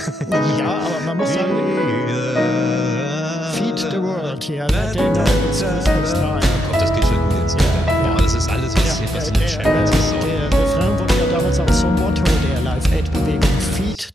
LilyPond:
<<
  \new Staff \with { instrumentName = "Grand piano" } { \time 4/4 \key gis \minor \tempo 4 = 103 r8 <dis' dis''>4. <cis' cis''>4 <b b'>4 | <dis' dis''>2. r4 | r8 <cis' cis''>8 <b b'>4 <dis' dis''>4. <e' e''>8~ | <e' e''>4 r8 <e' e''>2 r8 |
r8 <dis' dis''>4. <cis' cis''>4 <b b'>4 | <ais ais'>2. r4 | }
  \new Staff \with { instrumentName = "Grand piano" } { \clef bass \time 4/4 \key gis \minor r8 <dis gis b>4. r8 <dis gis b>8 r4 | <dis fis ais>2 <dis fis ais>8 r4. | r8 <dis gis b>8 r2. | <e gis b>1 |
r8 <dis gis b>4. r2 | <dis fis>8 r2 <dis fis ais>8 r4 | }
  \new Staff \with { instrumentName = "Fingered electric bass" } { \clef bass \time 4/4 \key gis \minor r1 | r1 | gis,,8. gis,,16 gis,,4. fis,,4 fis,,8 | e,,8. e,,16 e,,4 e,,4. r8 |
gis,,8. gis,,16 gis,,4. gis,,4 cis,8 | dis,8. dis,16 dis,4 dis,4. r8 | }
  \new DrumStaff \with { instrumentName = "Drums" } \drummode { \time 4/4 r4 r4 r4 r4 | r4 r4 r4 r4 | <hh bd>8 hh8 <hc hh bd sn>8 hh8 <hh bd>8 hh8 <hc hh bd sn>8 hh8 | <hh bd>8 <hh tomfh>8 <hc hh bd sn>8 hh16 tomfh16 <hh bd>8 <hh tomfh>8 <hc hh bd sn>8 <hh sn tomfh>8 |
<hh bd>8 <hh tomfh>8 <hc hh bd sn>8 hh16 tomfh16 <hh bd>8 <hh tomfh>8 <hc hh bd sn>8 <hh tomfh>8 | <hh bd>8 <hh tomfh>8 <hc hh bd sn>8 hh16 tomfh16 <hh bd>8 <hh tomfh>8 <hc hh bd sn>8 <hh tomfh>8 | }
>>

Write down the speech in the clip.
Ja, aber man muss sagen, Feed the world, yeah, let they know it's Christmas time. Komm, das geht schon gut ins Ohr. Ja, ja. Das ist alles, was, ja, was in einem Charity-Song. Der Refrain wurde ja damals auch zum Motto der Live-Aid-Bewegung. Feed